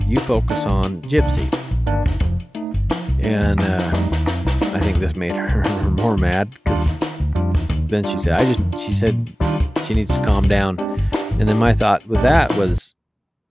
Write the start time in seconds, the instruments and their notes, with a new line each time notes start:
0.00 fingered electric bass G1, closed hi-hat
0.15 tine electric piano C3, muted fingered electric bass stroke, snare, closed hi-hat
0.34 fingered electric bass A#1, closed hi-hat
0.49 tine electric piano D#3 A#3 D4, snare, closed hi-hat
0.69 fingered electric bass A#1, closed hi-hat
0.83 tine electric piano A#3 D4, closed hi-hat
1.03 tine electric piano C3, closed hi-hat
1.18 fingered electric bass C2, tine electric piano D#3 A#3 D4, kick, open hi-hat
1.37 kick, snare, closed hi-hat
1.52 tine electric piano C3, snare, closed hi-hat
1.71 fingered electric bass A#1, closed hi-hat
1.86 fingered electric bass G1, tine electric piano D#3 A#3 D4, closed hi-hat
2.06 fingered electric bass F#1, tine electric piano A#3 D4, kick, snare, closed hi-hat
2.20 fingered electric bass F1, tine electric piano F3, kick, closed hi-hat
2.40 closed hi-hat
2.55 tine electric piano A3 D#4, closed hi-hat
2.74 fingered electric bass G1, closed hi-hat
2.89 tine electric piano F3, muted fingered electric bass stroke, snare, closed hi-hat
3.08 fingered electric bass C2, closed hi-hat
3.23 tine electric piano G3 A3 D#4, closed hi-hat
3.42 fingered electric bass D#2, tine electric piano A3 D#4, closed hi-hat
3.58 fingered electric bass F2, tine electric piano A3 D#4, snare
3.78 tine electric piano F3, snare
3.92 fingered electric bass F2, tine electric piano G3 A3 D#4, snare
4.11 fingered electric bass D#2, snare
4.26 fingered electric bass F2, tine electric piano F3, snare
4.45 fingered electric bass C2, snare
4.61 tine electric piano G3 A3 D#4, snare
4.80 fingered electric bass E2, snare
4.95 fingered electric bass D#2, tine electric piano D#3, kick, closed hi-hat
5.15 tine electric piano D4 F4, closed hi-hat
5.30 tine electric piano G3 D4 F4, closed hi-hat
5.49 fingered electric bass C2, closed hi-hat
5.63 tine electric piano D4 F4, muted fingered electric bass stroke, snare, closed hi-hat
5.82 fingered electric bass D2, tine electric piano D#3, closed hi-hat
5.98 tine electric piano D4 F4, snare, closed hi-hat
6.17 fingered electric bass D2, closed hi-hat
6.32 closed hi-hat
6.52 closed hi-hat
6.66 fingered electric bass D#2, tine electric piano G3 D4 F4, kick, open hi-hat
6.86 kick, snare, closed hi-hat
7.01 tine electric piano D#3, snare, closed hi-hat
7.20 fingered electric bass D2
7.35 fingered electric bass F2, tine electric piano G3 D4 F4, closed hi-hat
7.54 fingered electric bass E2, tine electric piano D4 F4, kick, snare, closed hi-hat
7.69 fingered electric bass D#2, tine electric piano D#3, kick, closed hi-hat
7.89 tine electric piano D4 F4, closed hi-hat
8.04 tine electric piano G3 D4 F4, closed hi-hat
8.23 fingered electric bass D#2, closed hi-hat
8.38 tine electric piano D4 F4, muted fingered electric bass stroke, snare, closed hi-hat
8.57 fingered electric bass F2, tine electric piano D#3, closed hi-hat
8.72 tine electric piano D4 F4, closed hi-hat
8.91 fingered electric bass G2, closed hi-hat
9.07 fingered electric bass A#2, closed hi-hat
9.27 closed hi-hat
9.41 fingered electric bass D#3, tine electric piano G3 D4 F4, kick, snare, open hi-hat
9.60 kick, closed hi-hat
9.76 tine electric piano D#3, snare, closed hi-hat
9.94 kick, closed hi-hat
10.10 fingered electric bass C3, tine electric piano G3 D4 F4, kick, snare, closed hi-hat
10.29 fingered electric bass B1, tine electric piano F4, kick, snare, closed hi-hat
10.44 fingered electric bass A#1, tine electric piano A#2 F3, kick, closed hi-hat
10.63 tine electric piano D4 G4, closed hi-hat
10.78 tine electric piano G#3 C4 D4 G4, closed hi-hat
10.97 fingered electric bass G1, closed hi-hat
11.12 tine electric piano D4 G4, muted fingered electric bass stroke, snare, closed hi-hat
11.31 fingered electric bass G#1, tine electric piano A#2 F3, closed hi-hat
11.47 tine electric piano D4 G4, snare, closed hi-hat
11.66 fingered electric bass G#1, closed hi-hat
11.80 closed hi-hat
12.00 closed hi-hat
12.15 fingered electric bass A#1, tine electric piano G#3 C4 D4 G4, kick, open hi-hat
12.34 kick, snare, closed hi-hat
12.49 tine electric piano A#2 F3, snare, closed hi-hat
12.68 fingered electric bass G#1, closed hi-hat